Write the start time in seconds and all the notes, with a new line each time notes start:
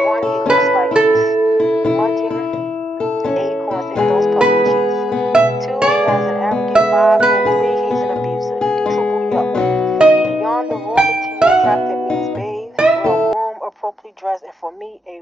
Already playing: E3 E4 A4 C#5
0.23 A4
0.46 E3 C#4
0.50 B4
0.91 E4
0.96 A4
1.14 A2
1.60 E4
1.85 E3 E4
2.30 E4
2.53 E3
3.00 A4
3.24 E3 C#4
3.71 E4
3.95 E2 E3 G#3 B3 G#4
4.41 B3 B4
4.66 E3 G#4
5.12 B3
5.35 B2 E5
5.82 G#4 D5
6.07 E3 G#3
6.51 B3
6.75 E2 E5
7.20 B3 B4
7.45 E3 G#4
7.91 B3
8.16 B2
8.61 G#4
8.86 E3 G#3
9.32 B3
9.55 B2 F#3 B3 D#4 F#4
10.00 D#4 D#5
10.25 F#3
10.71 D#4
10.96 F#2 G5
11.41 F#4 F#5
11.63 F#3 B3
12.10 D#4
12.35 A2
12.79 E4 E5
13.04 E3 A4